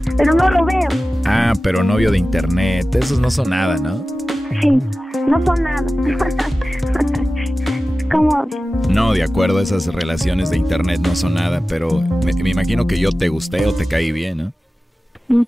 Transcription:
0.03 0.38 C2 loud
0.03 0.90 C4 loud
0.03 kick loud
0.03 closed hi-hat medium
0.10 closed hi-hat medium
0.18 closed hi-hat medium
0.25 1.55 D4 medium
0.25 closed hi-hat medium
0.32 closed hi-hat medium
0.39 0.93 C2 loud
0.39 kick medium
0.39 closed hi-hat medium
0.70 closed hi-hat medium
0.81 closed hi-hat medium
0.91 1.04 C3 loud
0.91 1.76 C4 medium
0.91 snare loud
1.03 1.12 C2 loud
1.12 1.35 C2 loud
1.23 closed hi-hat medium
1.33 1.46 G3 loud
1.45 1.54 C2 loud
1.55 closed hi-hat loud
1.76 2.59 A#3 loud
1.76 closed hi-hat medium
1.97 2.08 G#1 loud
1.97 3.24 C4 medium
2.08 2.17 G#2 loud
2.08 kick medium
2.08 closed hi-hat medium
2.18 2.52 G#1 loud
2.18 closed hi-hat medium
2.39 closed hi-hat medium
2.50 2.67 A#1 loud
2.50 closed hi-hat medium
2.60 3.45 A#3 medium
2.66 2.81 G#1 medium
2.81 2.92 G#1 loud
2.81 closed hi-hat medium
2.93 3.13 G#1 loud
2.93 kick loud
2.93 closed hi-hat medium
3.03 snare loud
3.14 3.36 D#2 loud
3.14 kick medium
3.24 cross-stick loud
3.35 3.44 G#2 loud
3.35 closed hi-hat medium
3.45 4.28 C#4 loud
3.45 closed hi-hat medium
3.66 4.93 D#4 medium
3.77 closed hi-hat medium
4.08 closed hi-hat medium
4.19 closed hi-hat medium
4.29 5.14 C#4 medium
4.29 snare loud
4.51 4.73 G#2 loud
4.62 closed hi-hat medium
4.71 4.84 C#3 loud
4.83 4.92 G#2 loud
4.93 closed hi-hat loud
5.14 5.97 C4 loud
5.14 closed hi-hat medium
5.35 5.46 C2 loud
5.35 6.62 F4 medium
5.46 5.55 F1 loud
5.46 kick medium
5.46 closed hi-hat medium
5.56 6.00 F1 loud
5.56 closed hi-hat medium
5.77 closed hi-hat medium
5.88 closed hi-hat medium
5.98 6.11 C2 loud
5.98 6.81 C4 medium
6.09 6.19 F1 loud
6.19 6.50 F1 loud
6.19 closed hi-hat medium
6.31 closed hi-hat medium
6.40 snare loud
6.52 6.82 F1 loud
6.52 kick loud
6.61 cross-stick medium
6.73 closed hi-hat medium
6.79 7.14 C2 loud
6.79 7.66 C4 loud
6.79 kick loud
6.79 closed hi-hat medium
6.86 closed hi-hat medium
6.94 closed hi-hat medium
7.00 8.31 D4 medium
7.00 closed hi-hat medium
7.08 closed hi-hat medium
7.15 7.69 C2 loud
7.15 kick medium
7.15 closed hi-hat medium
7.46 closed hi-hat medium
7.57 closed hi-hat medium
7.67 7.80 C3 loud
7.67 8.52 C4 medium
7.67 snare loud
7.78 7.88 C2 loud
7.88 8.11 C2 loud
7.99 closed hi-hat medium
8.10 8.22 G3 medium
8.21 8.30 C2 loud
8.31 closed hi-hat loud
8.52 9.35 A#3 loud
8.52 closed hi-hat medium
8.73 8.84 G#1 loud
8.73 10.00 C4 medium
8.84 8.94 G#2 loud
8.84 kick medium
8.84 closed hi-hat medium
8.94 9.28 G#1 loud
8.94 closed hi-hat medium
9.15 closed hi-hat medium
9.26 9.36 A#1 loud
9.26 closed hi-hat medium
9.36 10.21 A#3 medium
10.21 10.43 C#2 loud
10.21 11.04 C#4 loud
10.21 kick loud
10.21 closed hi-hat medium
10.42 10.53 F3 loud
10.42 11.69 D#4 medium
10.53 11.24 C#2 loud
10.53 kick medium
10.53 closed hi-hat medium
10.84 closed hi-hat medium
10.95 closed hi-hat medium
11.05 11.90 C#4 medium
11.05 snare loud
11.26 11.49 G#2 loud
11.38 closed hi-hat medium
11.47 11.60 C#3 loud
11.59 11.68 G#2 loud
11.69 closed hi-hat loud
11.90 12.73 F3 medium
11.90 closed hi-hat medium
12.11 12.22 C2 loud
12.11 13.38 C4 medium
12.22 12.31 F1 loud
12.22 kick medium
12.22 closed hi-hat medium
12.32 12.76 F1 loud
12.32 closed hi-hat medium
12.53 closed hi-hat medium
12.64 closed hi-hat medium
12.74 12.87 C2 loud
12.74 13.59 F3 medium
12.85 12.95 F1 loud
12.95 13.16 F1 loud
12.95 closed hi-hat medium
13.07 closed hi-hat medium
13.59 13.98 C2 loud
13.59 13.78 D4 medium
13.59 13.78 D#4 medium
13.59 13.78 C5 loud
13.59 kick loud
13.59 closed hi-hat medium
13.59 crash medium
13.70 closed hi-hat medium
13.77 closed hi-hat medium
13.84 closed hi-hat medium

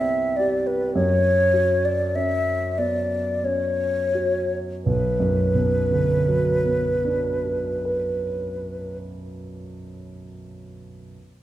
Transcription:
0.00 0.90 C2 medium
0.00 0.97 B3 soft
0.00 0.97 C4 medium
0.00 0.39 G4 soft
0.00 0.38 E5 medium
0.37 0.95 G4 soft
0.37 0.68 D5 medium
0.67 0.94 B4 medium
0.95 4.83 F#2 medium
0.95 1.87 C#5 medium
1.53 2.52 F#4 soft
1.85 2.17 D5 medium
2.15 3.17 C#4 soft
2.15 2.80 E5 medium
2.78 3.44 B3 soft
2.78 3.46 D5 medium
3.43 4.58 C#4 soft
3.43 4.58 C#5 medium
4.15 4.87 F#4 soft
4.84 9.00 B1 soft
4.84 8.98 B4 medium
5.20 9.33 F#2 soft
5.55 9.68 B2 soft
5.91 10.04 D3 soft
6.28 10.42 F#3 soft
6.64 10.42 B3 soft
7.05 10.43 D4 soft
7.45 10.43 F#4 soft
7.85 10.43 B4 soft

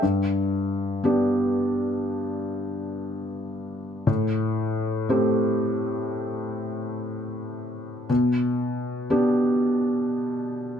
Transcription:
0.02 4.04 G2 soft
1.04 4.04 B3 soft
1.04 4.04 D4 soft
1.04 4.04 G4 soft
4.07 8.05 A2 medium
5.09 8.06 A3 soft
5.09 8.06 C4 soft
5.09 8.07 G4 soft
8.09 10.80 B2 medium
9.10 10.80 B3 soft
9.10 10.80 D4 soft
9.10 10.80 G4 medium

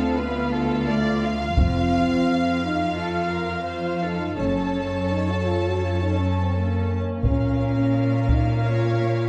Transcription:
0.00 1.53 D2 soft
0.00 0.18 C4 medium
0.00 4.35 F4 soft
0.00 0.16 A4 soft
0.00 1.53 F5 soft
0.17 0.87 B3 medium
0.17 0.53 B4 soft
0.52 0.87 A4 medium
0.88 1.40 A3 medium
0.88 1.23 D5 medium
1.23 2.97 F5 medium
1.57 2.23 F1 soft
1.57 4.35 F2 soft
1.57 2.59 C4 medium
1.57 4.35 F5 soft
1.57 taiko soft
2.64 2.97 D#4 medium
2.97 4.04 F4 soft
2.97 3.32 A4 soft
3.30 3.67 A#4 soft
3.66 4.02 C5 soft
4.03 4.39 D#4 soft
4.03 4.35 A4 soft
4.37 5.07 F#1 soft
4.37 7.00 F#2 soft
4.37 5.10 C#4 soft
4.37 9.28 C#4 soft
4.37 6.83 A4 soft
4.37 7.00 C#5 soft
4.37 7.01 A5 soft
5.11 5.29 D#4 soft
5.29 5.47 F#4 soft
5.46 5.64 F4 soft
5.67 5.83 F#4 soft
5.84 6.01 F4 soft
6.02 6.19 D#4 soft
6.19 6.35 C#4 soft
6.40 6.55 C4 soft
6.56 7.24 A#3 soft
7.23 7.91 A#1 soft
7.23 9.28 A#2 soft
7.23 8.31 C#4 medium
7.23 9.28 A#4 soft
7.23 9.28 F5 soft
7.23 taiko soft
8.29 8.66 D#4 soft
8.29 taiko soft
8.64 9.28 F4 medium
8.64 9.28 C#5 soft

